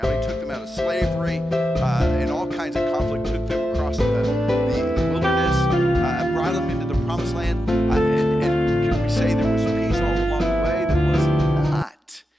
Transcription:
<<
  \new Staff \with { instrumentName = "Alto saxophone" } { \time 4/4 \key a \minor \tempo 4 = 122 r1 | r1 | r8 d'4 e'4 g'4 f'8~ | f'4. r2 r8 |
a'4 f'4 d'4 e'4 | f'4 e'4 f'8 g'4 r8 | }
  \new Staff \with { instrumentName = "Nylon-string guitar" } { \time 4/4 \key a \minor << { <g' c'' e''>4 r8 <g' c'' e''>4. <g' c'' e''>8 r8 | <f' c'' e''>4. <f' c'' e''>4. <f' c'' e''>4 | <c' g' b'>8 r8 <c' g' b'>4. <c' g' b'>4 <g cis' f'>8~ | <g cis' f'>4 <g cis' eis'>4. <g cis' eis'>4 <a c' eis'>8~ |
<a c' eis'>4 <a c' f'>4 r8 <a c'>4. | <f b>8 r8 <f b e'>4. <f b e'>4. | } \\ { a2 e2 | d'2 a2 | a2 e2 | dis2 r2 |
d2 a,2 | g,2 d2 | } >> }
  \new Staff \with { instrumentName = "Upright bass" } { \clef bass \time 4/4 \key a \minor a,,8 r4. e,8 e,8 r8 c,8 | d,8 r4. a,,8 a,,8 r8 d,8 | a,,4. e,8 e,4 c,4 | dis,4. ais,,8 ais,,4 a,,4 |
d,4. a,,8 a,,4 a,,4 | g,,4. d,8 d,4 b,,4 | }
  \new DrumStaff \with { instrumentName = "Drums" } \drummode { \time 4/4 <bd ss sn>8 sn8 sn8 <bd sn>8 <bd ss sn>8 sn8 sn8 <bd ss sn>8 | <bd sn>8 sn8 <ss sn>8 <bd sn>8 <bd sn>8 <ss sn>8 sn8 <bd sn>8 | <bd ss sn>8 sn8 sn8 <bd sn>8 <bd ss sn>8 sn8 sn8 <bd ss sn>8 | <bd sn>8 sn8 <ss sn>8 <bd sn>8 <bd sn>8 <ss sn>8 sn8 <bd sn>8 |
<bd ss sn>8 sn8 sn8 <bd sn>8 <bd ss sn>8 sn8 sn8 <bd ss sn>8 | <bd sn>8 sn8 <ss sn>8 <bd sn>8 <bd sn>8 <ss sn>8 sn8 <bd sn>8 | }
>>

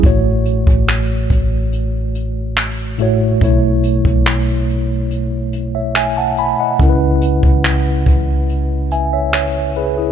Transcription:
<<
  \new Staff \with { instrumentName = "Tine electric piano" } { \time 4/4 \key cis \minor \tempo 4 = 71 << { r1 | r2 r8. <cis'' e''>16 <e'' gis''>16 <fis'' a''>16 <gis'' b''>16 <dis'' fis''>16~ | <dis'' fis''>16 r2 r16 <e'' gis''>16 <cis'' e''>16 cis''8 <gis' b'>16 <e' gis'>16 | } \\ { <a, a fis' cis''>4~ <a, a fis' cis''>16 r2 r16 <a, a fis' cis''>8 | <b, a e' cis''>4~ <b, a e' cis''>16 r2 r8. | <cis cis' e' ais' b'>4~ <cis cis' e' ais' b'>16 r2 r8. | } >> }
  \new Staff \with { instrumentName = "808-style bass" } { \clef bass \time 4/4 \key cis \minor a,,8. a,,8. a,,2~ a,,8 | b,,8. b,,2. r16 | cis,8. cis,8. cis,2~ cis,8 | }
  \new DrumStaff \with { instrumentName = "Drums" } \drummode { \time 4/4 <hh bd>8 hh16 bd16 <hc hh>8 <hh bd>8 hh8 hh8 <hc hh>8 hh8 | <hh bd>8 hh16 bd16 <hc hh>8 hh8 hh8 hh8 <hc hh>8 hh8 | <hh bd>8 hh16 bd16 hc8 <hh bd>8 hh8 hh8 <hc hh>8 hh8 | }
>>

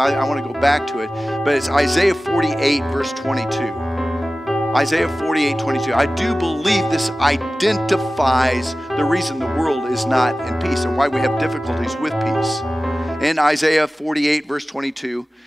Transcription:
<<
  \new Staff \with { instrumentName = "Grand piano" } { \time 9/8 \key a \dorian \tempo 4. = 81 g'4 e'8 g'4 g'8 e'8 fis'4 | g'8 e'4 c'8 e'8 g'4 c'8 e'8 | g'4 e'8 g'4 g'8 e'8 fis'4 | g'8 e'4 c'8 e'8 g'4 c'8 e'8 |
g'4 e'8 g'4 g'8 e'8 fis'4 | g'8 e'4 c'8 e'8 g'4 c'8 e'8 | }
  \new Staff \with { instrumentName = "Bass clarinet" } { \clef bass \time 9/8 \key a \dorian a,4 e,8 r8 a,4 e,4. | a,4 e,8 r8 a,4 e,4. | a,4 e,8 r8 a,4 e,4. | a,4 e,8 r8 a,4 e,4. |
a,4 e,8 r8 a,4 e,4. | a,4 e,8 r8 a,4 e,4. | }
>>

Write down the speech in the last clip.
I, I want to go back to it, but it's Isaiah 48, verse 22. Isaiah 48, 22. I do believe this identifies the reason the world is not in peace and why we have difficulties with peace. In Isaiah 48, verse 22,